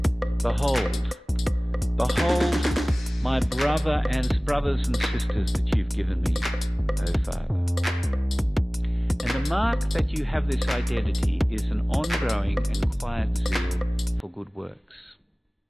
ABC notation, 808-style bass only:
X:1
M:4/4
L:1/8
Q:"Swing 16ths" 1/4=169
K:Bbm
V:1 name="808-style bass" clef=bass
B,,,6 z B,,,- | B,,,2 B,,,2 D,,4 | B,,,6 A,,,2- | A,,,2 B,,,4 B,,,2 |
B,,,6 A,,,2- | A,,,2 F,,3 C,,3 | B,,,6 A,,,2- | A,,,2 B,,,4 B,,,2 |
B,,,6 A,,,2- | A,,,2 B,,,6 |]